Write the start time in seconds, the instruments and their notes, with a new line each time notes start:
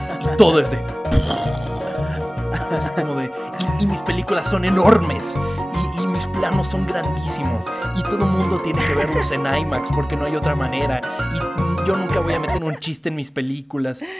Already playing: accordion C#5, felt piano F#5
0.02 darbuka tek
0.09 hammered dulcimer F#3 A#3 C#4 F#4, darbuka tek
0.24 fingered electric bass D#2, accordion F#4, felt piano A#4, darbuka dum
0.47 hammered dulcimer F#3 A#3 D#4 F#4, accordion A4, felt piano C5, darbuka tek
0.57 darbuka tek
0.64 fingered electric bass A#1, accordion A#4, felt piano C#5, darbuka tek
0.88 hammered dulcimer F#3 A#3 D#4 F#4, darbuka tek
1.04 fingered electric bass D#2, accordion A#4, felt piano D#5, darbuka tek
1.27 hammered dulcimer F#3 A#3 D#4 F#4, accordion C#5, felt piano F5, darbuka tek
1.31 accordion C#5 D#5, felt piano F#5
1.36 felt piano F5
1.44 fingered electric bass A#1, accordion A#4, felt piano D#5, darbuka dum
1.56 darbuka tek
1.65 hammered dulcimer F#3 A#3 D#4 F#4, darbuka tek
1.74 darbuka tek
1.81 hammered dulcimer F#3 A#3 D#4 F#4, accordion A#4, felt piano C#5, darbuka tek
1.87 felt piano C#5
1.94 fingered electric bass D#2, accordion A#4, felt piano D#5, darbuka dum
2.09 darbuka tek
2.20 hammered dulcimer F#3 A#3 D#4 F#4, darbuka tek
2.29 darbuka tek
2.37 fingered electric bass A#1, darbuka tek
2.49 darbuka tek
2.60 hammered dulcimer F#3 A#3 D#4 F#4, darbuka tek
2.77 fingered electric bass D#2, darbuka tek, darbuka dum
2.99 hammered dulcimer F#3 A#3 D#4 F#4
3.36 hammered dulcimer F#3 A#3 D#4 F#4
3.52 hammered dulcimer F#3 A#3 D#4 F#4
3.66 fingered electric bass D#2, accordion F#4, felt piano A#5, darbuka dum
3.80 darbuka tek
3.88 hammered dulcimer F#3 A#3 D#4 F#4 A#4, accordion F4, felt piano A5, darbuka tek
3.98 darbuka tek
4.05 fingered electric bass A#1, accordion F#4, felt piano A#5, darbuka tek
4.28 hammered dulcimer F#3 A#3 D#4 F#4 A#4, accordion C5, felt piano D#6, darbuka tek
4.37 darbuka tek
4.44 fingered electric bass A#1, accordion C#5, felt piano F6, darbuka tek
4.67 hammered dulcimer F3 A#3 C#4 F4 A#4, accordion C5, felt piano D#6, darbuka tek
4.84 fingered electric bass F2, accordion A#4, felt piano C#6, darbuka dum
4.93 darbuka tek
5.03 hammered dulcimer F3 A#3 C#4 F4 A#4, accordion F4, felt piano C6, darbuka tek
5.20 hammered dulcimer F3 A#3 C#4 F4 A#4, darbuka tek
5.35 fingered electric bass F#1, accordion A#4, felt piano C#6, darbuka dum
5.47 darbuka tek
5.58 hammered dulcimer F#3 A#3 C#4 F#4 A#4, accordion F#4, felt piano A#5
5.66 darbuka tek
5.74 fingered electric bass C#2, accordion F#4, felt piano C6, darbuka tek
5.97 hammered dulcimer F#3 A#3 C#4 F#4 A#4, accordion A#4, felt piano C#6, darbuka tek
6.06 darbuka tek
6.14 fingered electric bass F#1, accordion F#4, felt piano A#5, darbuka tek
6.36 hammered dulcimer F#3 A#3 C#4, accordion A4, felt piano C6, darbuka tek
6.40 hammered dulcimer F#4 A#4
6.52 fingered electric bass C#2, accordion F#4, felt piano A#5, darbuka dum
6.64 darbuka tek
6.73 hammered dulcimer F#3 A#3 C#4 F#4 A#4
6.89 hammered dulcimer F#3 A#3 C#4 F#4 A#4, darbuka tek
7.03 fingered electric bass D#2, accordion F#4, felt piano A#5, darbuka dum
7.18 darbuka tek
7.26 hammered dulcimer F#3 A#3 D#4 F#4, accordion F4, felt piano A5, darbuka tek
7.30 hammered dulcimer A#4
7.37 darbuka tek
7.43 fingered electric bass F2, accordion F#4, felt piano A#5, darbuka tek
7.66 hammered dulcimer F#3 A#3 D#4 F#4 A#4, accordion C5, felt piano D#6, darbuka tek
7.77 darbuka tek
7.82 fingered electric bass A#1, accordion C#5, felt piano F6, darbuka tek
8.05 hammered dulcimer F3 A#3 C#4 F4 A#4, accordion C5, felt piano D#6, darbuka tek
8.20 fingered electric bass F2, accordion A#4, felt piano C#6, darbuka dum
8.33 darbuka tek
8.40 hammered dulcimer F3 A#3 C#4, accordion A4, felt piano C6, darbuka tek
8.44 hammered dulcimer F4 A#4, accordion A#4, felt piano C#6
8.53 accordion A4, felt piano C6
8.59 hammered dulcimer F3 A#3 C#4 F4 A#4, darbuka tek
8.74 fingered electric bass F#1, accordion A#4, felt piano C#6, darbuka dum
8.86 darbuka tek
8.95 hammered dulcimer F#3 A#3 C#4 F#4 A#4, accordion F#4, felt piano A#5, darbuka tek
9.05 darbuka tek
9.12 fingered electric bass C#2, accordion F#4, felt piano C6, darbuka tek
9.25 darbuka tek
9.35 hammered dulcimer F#3 A#3 C#4 F#4 A#4, accordion A#4, felt piano C#6, darbuka tek
9.44 darbuka tek
9.51 fingered electric bass F#1, accordion F#4, felt piano A#5, darbuka tek
9.74 hammered dulcimer F#3 A#3 C#4 F#4 A#4, accordion A4, felt piano C6, darbuka tek
9.90 fingered electric bass C#2, accordion F#4, felt piano A#5, darbuka dum
10.09 hammered dulcimer F#3 A#3 C#4 F#4 A#4, darbuka tek
10.18 darbuka tek
10.26 hammered dulcimer F#3 A#3 C#4 F#4 A#4, darbuka tek
10.34 darbuka tek
10.41 fingered electric bass D#2, accordion F#4, felt piano A#5, darbuka dum
10.53 darbuka tek
10.63 hammered dulcimer F#3 A#3 D#4 F#4 A#4, darbuka tek
10.73 darbuka tek
10.80 fingered electric bass A#1, accordion F#4, felt piano A#5, darbuka tek
11.03 hammered dulcimer F#3 A#3 D#4 F#4 A#4, accordion D#5, felt piano F#6, darbuka tek
11.11 darbuka tek
11.19 fingered electric bass A#1, accordion C#5, felt piano F6, darbuka tek
11.40 hammered dulcimer F3 A#3 C#4 F4 A#4, accordion C5, felt piano D#6, darbuka tek
11.58 fingered electric bass F2, accordion A#4, felt piano C#6, darbuka dum
11.68 darbuka tek
11.77 hammered dulcimer F3 A#3 C#4 F4 A#4, accordion C5, felt piano D#6, darbuka tek
11.93 hammered dulcimer F3 A#3 C#4 F4 A#4, accordion C#5, felt piano F6, darbuka tek
12.09 fingered electric bass F#1, accordion A#4, felt piano C#6, darbuka dum
12.22 darbuka tek
12.30 hammered dulcimer F#3 A#3 C#4 F#4 A#4, accordion A4, felt piano C6, darbuka tek
12.41 darbuka tek
12.48 fingered electric bass C#2, accordion F#4, felt piano A#5, darbuka tek